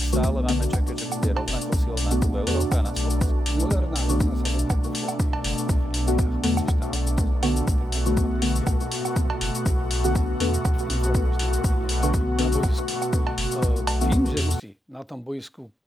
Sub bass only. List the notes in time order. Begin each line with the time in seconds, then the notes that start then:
Already playing: B1
0.73 B1
1.48 F#1
1.73 B1
2.47 E2
2.72 D2
2.96 B1
3.71 B1
4.70 B1
5.44 F#1
5.69 B1
6.44 E2
6.68 D2
6.93 B1
7.68 B1
8.67 B1
9.41 F#1
9.66 B1
10.40 E2
10.65 D2
10.90 B1
11.64 B1
12.63 B1
13.38 F#1
13.63 B1
14.37 E2